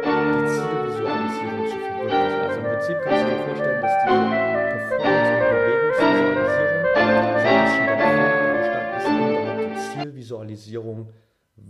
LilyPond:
<<
  \new Staff \with { instrumentName = "Violin section" } { \time 4/4 \key g \minor \tempo 4 = 120 a''8 r4. a''8 r4. | g''8 r4. g''8 r4. | c'''8 r4. bes''8 r4. | \key d \minor bes''8 r4. a''8 r8 bes''8 r8 |
a''8 r4. a''8 r4 r16 f''16 | }
  \new Staff \with { instrumentName = "Clarinet" } { \time 4/4 \key g \minor bes'4 a'2~ a'8 r16 c''16 | bes'8. c''16 d''8. c''16 d''16 c''8. d''8 g''8 | fis''8 e''8 d''8. c''16 d''8. c''16 bes'8. c''16 | \key d \minor bes'8. c''16 d''8. c''16 d''16 c''8 d''16 e''8. cis''16 |
cis''4 d''2 r4 | }
  \new Staff \with { instrumentName = "Violin section" } { \time 4/4 \key g \minor fis'8 r8 fis'8. g'16 a'8. g'16 a'16 g'8. | g'8 r4. g'8 r4. | fis'8 r4. g'8 r4. | \key d \minor e'8 r4. f'8 r8 g'8 r8 |
f'8 r8 f'8. g'16 a'8. g'16 a'16 g'8 f'16 | }
  \new Staff \with { instrumentName = "Viola section" } { \time 4/4 \key g \minor d'8 r4. d'8 r4. | d'8 r4. d'8 r4. | c'8 r4. d'8 r4. | \key d \minor d'8 r4. d'8 r8 cis'8 r8 |
d'8 r4. d'8 r4. | }
  \new Staff \with { instrumentName = "Cello section" } { \clef bass \time 4/4 \key g \minor d4 r4 a,4 r4 | g,4 r4 d,4 r4 | a,4 r4 bes,4 r4 | \key d \minor g,4 r4 a,4 a,4 |
d4 r4 a,4 r4 | }
  \new Staff \with { instrumentName = "Double bass section" } { \clef bass \time 4/4 \key g \minor d,4 r4 a,,4 r4 | g,,4 r4 d,4 r4 | a,,4 r4 bes,,4 r4 | \key d \minor g,,4 r4 a,,4 a,,4 |
d,4 r4 a,,4 r4 | }
>>